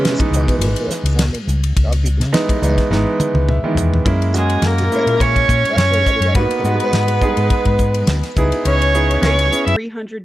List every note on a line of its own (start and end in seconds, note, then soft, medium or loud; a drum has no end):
0.00 0.16 E3 medium
0.00 0.16 G#3 medium
0.00 0.16 B3 medium
0.00 0.16 C#4 loud
0.05 snare loud
0.05 ride medium
0.19 1.21 E3 medium
0.19 1.21 G#3 medium
0.19 1.21 B3 medium
0.19 1.21 D#4 medium
0.19 muted fingered electric bass stroke soft
0.19 kick medium
0.19 ride medium
0.31 0.45 C#2 medium
0.31 hi-hat pedal medium
0.48 kick medium
0.48 ride medium
0.59 0.73 G#1 medium
0.59 ride medium
0.76 ride medium
0.87 muted fingered electric bass stroke soft
0.87 snare soft
0.87 hi-hat pedal medium
1.03 1.29 C#2 medium
1.03 ride medium
1.19 snare loud
1.19 ride medium
1.34 muted fingered electric bass stroke soft
1.34 ride medium
1.47 1.72 C#2 medium
1.47 hi-hat pedal medium
1.64 ride medium
1.76 2.22 C#2 medium
1.76 kick loud
1.76 ride medium
1.92 ride medium
2.05 hi-hat pedal medium
2.20 2.31 C#3 medium
2.20 snare soft
2.20 ride medium
2.33 2.59 E3 medium
2.33 2.59 G#3 medium
2.33 2.59 B3 medium
2.33 2.59 D#4 medium
2.33 snare medium
2.33 ride medium
2.49 muted fingered electric bass stroke soft
2.49 kick medium
2.49 ride medium
2.62 2.75 C#2 medium
2.62 2.88 E3 medium
2.62 2.88 G#3 medium
2.62 2.88 B3 medium
2.62 2.88 D#4 medium
2.62 hi-hat pedal medium
2.78 kick medium
2.78 snare soft
2.78 ride medium
2.90 3.04 G#1 medium
2.90 3.56 E3 medium
2.90 3.56 G#3 medium
2.90 3.56 B3 medium
2.90 3.56 D#4 medium
2.90 snare medium
3.20 muted fingered electric bass stroke soft
3.20 hi-hat pedal medium
3.20 high tom medium
3.34 3.59 C#2 medium
3.34 high tom medium
3.49 4.02 E5 medium
3.49 mid tom medium
3.63 4.05 D#3 medium
3.63 4.05 E3 medium
3.63 4.04 G#3 medium
3.63 4.06 B3 medium
3.63 muted fingered electric bass stroke soft
3.75 4.01 E2 medium
3.75 floor tom medium
3.75 hi-hat pedal medium
3.94 floor tom medium
4.05 4.56 F#2 medium
4.05 4.31 G#3 medium
4.05 4.31 A#3 medium
4.05 4.31 C#4 medium
4.05 4.31 E4 medium
4.05 kick loud
4.05 ride medium
4.22 ride soft
4.34 4.86 G#3 medium
4.34 4.67 G#3 medium
4.34 4.86 A#3 medium
4.34 4.86 C#4 medium
4.34 4.86 F#4 medium
4.34 4.68 G#4 medium
4.34 snare soft
4.34 hi-hat pedal medium
4.50 ride medium
4.62 4.87 F#2 medium
4.62 5.24 A#3 medium
4.62 snare loud
4.62 ride medium
4.67 5.22 A#4 medium
4.78 ride medium
4.92 5.96 G#3 medium
4.92 5.96 A#3 medium
4.92 5.96 C#4 medium
4.92 5.96 E4 medium
4.92 hi-hat pedal medium
5.06 5.43 A#2 medium
5.06 ride medium
5.20 5.78 C#4 medium
5.20 5.76 C#5 medium
5.20 kick medium
5.20 ride medium
5.36 kick medium
5.36 ride soft
5.48 5.62 A#2 medium
5.48 kick medium
5.48 hi-hat pedal medium
5.64 muted fingered electric bass stroke soft
5.64 ride medium
5.76 6.02 F#2 medium
5.76 6.37 C#4 medium
5.76 6.37 C#5 medium
5.76 snare medium
5.76 ride medium
5.93 ride soft
6.06 kick medium
6.06 hi-hat pedal medium
6.20 6.33 F#2 medium
6.20 ride medium
6.34 6.48 G#2 medium
6.34 6.61 A#3 medium
6.34 6.61 B3 medium
6.34 8.37 B3 medium
6.34 6.61 D#4 medium
6.34 6.62 F#4 medium
6.34 8.37 B4 medium
6.34 kick medium
6.34 ride medium
6.50 muted fingered electric bass stroke soft
6.50 ride medium
6.64 6.77 G#2 medium
6.64 7.17 G#3 medium
6.64 7.17 B3 medium
6.64 7.17 D#4 medium
6.64 7.17 F#4 medium
6.64 hi-hat pedal medium
6.80 ride medium
6.93 7.18 G#2 medium
6.93 snare medium
6.93 ride medium
7.08 ride medium
7.21 8.26 G#3 medium
7.21 8.26 B3 medium
7.21 8.26 D#4 medium
7.21 8.26 G#4 medium
7.21 kick medium
7.21 hi-hat pedal medium
7.37 7.49 G#2 medium
7.37 ride soft
7.50 kick medium
7.50 ride medium
7.65 8.02 G#2 medium
7.65 kick medium
7.65 ride soft
7.78 kick medium
7.78 hi-hat pedal medium
7.94 ride medium
8.07 8.21 D2 medium
8.07 snare medium
8.07 ride medium
8.23 snare soft
8.23 ride soft
8.36 8.50 C#2 medium
8.36 8.89 B3 medium
8.36 8.90 D#4 medium
8.36 8.89 E4 medium
8.36 8.90 G#4 medium
8.36 kick medium
8.36 hi-hat pedal medium
8.52 ride soft
8.65 9.16 C#2 medium
8.65 9.20 C#4 medium
8.65 9.20 C#5 medium
8.65 ride medium
8.82 ride medium
8.94 9.47 B3 medium
8.94 9.47 D#4 medium
8.94 9.47 E4 medium
8.94 9.47 G#4 medium
8.94 hi-hat pedal medium
9.11 ride medium
9.22 9.48 C#2 medium
9.22 9.65 C#4 medium
9.22 9.65 C#5 medium
9.22 snare medium
9.22 ride medium
9.39 ride medium
9.51 9.76 B3 medium
9.51 9.76 C#4 medium
9.51 9.76 E4 medium
9.51 9.76 G#4 medium
9.51 hi-hat pedal medium
9.67 9.76 F#2 medium
9.67 9.76 E4 medium
9.67 9.76 E5 medium
9.67 ride medium